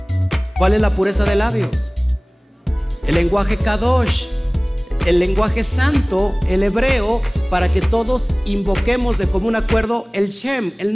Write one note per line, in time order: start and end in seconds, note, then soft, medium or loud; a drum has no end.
0.00 0.20 B3 medium
0.00 0.20 D4 medium
0.00 0.20 F#4 medium
0.00 0.20 B4 loud
0.09 0.27 F#2 loud
0.09 0.53 E5 loud
0.09 open hi-hat medium
0.09 shaker medium
0.21 shaker medium
0.32 kick loud
0.32 snare medium
0.32 clap loud
0.32 closed hi-hat medium
0.32 shaker medium
0.45 shaker medium
0.56 0.73 C2 loud
0.56 1.28 F#5 loud
0.56 open hi-hat medium
0.56 shaker medium
0.68 shaker medium
0.79 0.97 B1 loud
0.79 0.97 C#4 medium
0.79 0.97 D4 medium
0.79 0.97 F#4 medium
0.79 0.97 B4 medium
0.79 kick loud
0.79 closed hi-hat medium
0.79 shaker medium
0.92 shaker soft
1.02 1.12 C#4 medium
1.02 1.12 D4 medium
1.02 1.12 F#4 medium
1.02 1.12 D5 medium
1.02 open hi-hat medium
1.02 shaker medium
1.15 1.23 B1 loud
1.15 1.84 C#4 medium
1.15 1.84 D4 medium
1.15 1.84 F#4 medium
1.15 1.84 B4 medium
1.15 shaker medium
1.26 1.75 E5 loud
1.26 kick loud
1.26 snare medium
1.26 clap loud
1.26 closed hi-hat medium
1.26 shaker medium
1.38 1.47 B1 loud
1.38 shaker medium
1.50 1.67 B2 loud
1.50 open hi-hat medium
1.50 shaker medium
1.62 clap medium
1.62 shaker medium
1.73 2.39 D5 medium
1.73 kick loud
1.73 closed hi-hat medium
1.73 shaker medium
1.86 shaker medium
1.96 2.14 B1 medium
1.96 open hi-hat medium
1.96 shaker medium
2.09 shaker medium
2.67 2.94 E1 loud
2.67 2.93 B3 medium
2.67 2.93 E4 medium
2.67 2.93 A4 medium
2.67 2.78 B4 loud
2.67 kick loud
2.67 closed hi-hat medium
2.67 shaker medium
2.79 shaker soft
2.90 open hi-hat medium
2.90 shaker medium
3.02 3.11 E1 medium
3.02 3.45 B3 medium
3.02 3.45 E4 medium
3.02 3.46 A4 medium
3.02 3.12 C#5 medium
3.02 shaker medium
3.13 3.31 E1 loud
3.13 3.25 B4 medium
3.13 kick loud
3.13 snare medium
3.13 clap loud
3.13 closed hi-hat medium
3.13 shaker medium
3.26 shaker medium
3.37 3.55 F#1 medium
3.37 open hi-hat medium
3.37 shaker medium
3.49 3.70 C#5 medium
3.49 clap medium
3.49 shaker medium
3.60 3.78 B3 medium
3.60 3.78 E4 medium
3.60 3.78 A4 medium
3.60 kick loud
3.60 closed hi-hat medium
3.60 shaker medium
3.73 3.81 E1 medium
3.73 shaker medium
3.84 4.02 E2 loud
3.84 4.10 B3 medium
3.84 4.10 E4 medium
3.84 3.95 B4 medium
3.84 4.10 B4 medium
3.84 open hi-hat medium
3.84 shaker medium
3.96 shaker medium
4.07 4.17 E2 medium
4.07 kick loud
4.07 snare medium
4.07 clap loud
4.07 closed hi-hat medium
4.07 shaker medium
4.20 4.45 B3 medium
4.20 4.46 E4 medium
4.20 4.46 B4 loud
4.20 shaker medium
4.31 4.40 E1 medium
4.31 open hi-hat medium
4.31 shaker medium
4.43 4.52 F1 medium
4.43 shaker medium
4.54 4.81 E1 loud
4.54 4.80 B3 medium
4.54 4.80 E4 medium
4.54 4.80 A4 medium
4.54 4.65 B4 loud
4.54 kick loud
4.54 closed hi-hat medium
4.54 shaker medium
4.67 shaker soft
4.78 open hi-hat medium
4.78 shaker medium
4.90 4.98 E1 medium
4.90 5.33 B3 medium
4.90 5.33 E4 medium
4.90 5.33 G#4 medium
4.90 5.00 C#5 medium
4.90 shaker medium
5.01 5.19 E1 medium
5.01 5.12 B4 medium
5.01 kick loud
5.01 snare medium
5.01 clap loud
5.01 closed hi-hat medium
5.01 shaker medium
5.14 shaker medium
5.25 5.42 F#1 medium
5.25 open hi-hat medium
5.25 shaker medium
5.37 5.47 C#5 medium
5.37 clap medium
5.37 shaker medium
5.48 5.66 B3 medium
5.48 5.66 E4 medium
5.48 5.66 A4 medium
5.48 5.59 E5 medium
5.48 kick loud
5.48 closed hi-hat medium
5.48 shaker medium
5.60 5.69 E1 medium
5.60 shaker medium
5.71 5.89 E2 loud
5.71 5.97 B3 medium
5.71 5.97 E4 medium
5.71 5.98 A4 medium
5.71 open hi-hat medium
5.71 shaker soft
5.84 5.94 F#5 medium
5.84 shaker medium
5.94 6.05 E2 loud
5.94 6.29 A5 medium
5.94 kick loud
5.94 snare medium
5.94 clap loud
5.94 closed hi-hat medium
5.94 shaker medium
6.07 6.33 B3 medium
6.07 6.33 E4 medium
6.07 6.33 A4 medium
6.07 shaker medium
6.18 6.28 E1 medium
6.18 open hi-hat medium
6.18 shaker medium
6.31 6.39 D#1 medium
6.31 shaker medium
6.42 6.69 D1 loud
6.42 6.68 D4 medium
6.42 6.68 F#4 medium
6.42 6.68 A4 medium
6.42 6.53 B4 loud
6.42 kick loud
6.42 closed hi-hat medium
6.42 shaker medium
6.54 shaker soft
6.65 open hi-hat medium
6.65 shaker medium
6.78 6.86 D1 medium
6.78 7.20 D4 medium
6.78 7.21 F#4 medium
6.78 7.21 A4 medium
6.78 6.88 C#5 medium
6.78 shaker medium
6.89 7.07 D1 medium
6.89 7.00 B4 medium
6.89 kick loud
6.89 snare medium
6.89 clap loud
6.89 closed hi-hat medium
6.89 shaker medium
7.01 shaker medium
7.12 7.30 E1 medium
7.12 open hi-hat medium
7.12 shaker medium
7.25 7.46 C#5 medium
7.25 clap medium
7.25 shaker medium
7.36 7.53 D4 medium
7.36 7.53 F#4 medium
7.36 7.54 G#4 medium
7.36 kick loud
7.36 closed hi-hat medium
7.36 shaker medium
7.48 7.56 D1 loud
7.48 shaker medium
7.59 7.77 D2 loud
7.59 7.85 D4 medium
7.59 7.85 F#4 medium
7.59 7.85 A4 medium
7.59 7.70 B4 medium
7.59 open hi-hat medium
7.59 shaker medium
7.71 shaker medium
7.82 7.92 D2 loud
7.82 kick loud
7.82 snare medium
7.82 clap loud
7.82 closed hi-hat medium
7.82 shaker medium
7.95 8.20 D4 medium
7.95 8.21 F#4 medium
7.95 8.21 A4 loud
7.95 shaker medium
8.06 8.15 E1 loud
8.06 open hi-hat medium
8.06 shaker medium
8.18 8.27 D#1 medium
8.18 shaker medium
8.29 8.56 D1 loud
8.29 8.55 D4 medium
8.29 8.55 F#4 medium
8.29 8.55 G#4 medium
8.29 8.40 B4 loud
8.29 kick loud
8.29 closed hi-hat medium
8.29 shaker medium
8.42 shaker soft
8.53 open hi-hat medium
8.53 shaker medium
8.65 8.74 D1 loud
8.65 9.08 D4 medium
8.65 9.08 F#4 medium
8.65 9.08 A4 medium
8.65 8.75 C#5 medium
8.65 shaker medium
8.76 8.94 E1 medium
8.76 8.87 B4 medium
8.76 kick loud
8.76 snare medium
8.76 clap loud
8.76 closed hi-hat medium
8.76 shaker medium
8.89 shaker medium
9.00 9.17 F#1 medium
9.00 open hi-hat medium
9.00 shaker medium
9.12 9.22 C#5 medium
9.12 clap medium
9.12 shaker medium
9.23 9.41 F#1 loud
9.23 9.41 D4 medium
9.23 9.41 F#4 medium
9.23 9.41 A4 medium
9.23 9.34 D5 medium
9.23 kick loud
9.23 closed hi-hat medium
9.23 shaker medium
9.36 shaker medium
9.46 9.52 D1 soft
9.46 9.72 D4 medium
9.46 9.72 F#4 medium
9.46 9.73 A4 medium
9.46 open hi-hat medium
9.46 shaker soft
9.59 9.67 D1 medium
9.59 9.69 E5 medium
9.59 shaker medium
9.70 9.84 D1 medium
9.70 9.84 F#5 medium
9.70 kick loud
9.70 snare medium
9.70 clap loud
9.70 closed hi-hat medium
9.70 shaker medium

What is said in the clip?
¿Cuál es la pureza de labios? El lenguaje kadosh, el lenguaje santo, el hebreo, para que todos invoquemos de común acuerdo el Shem, el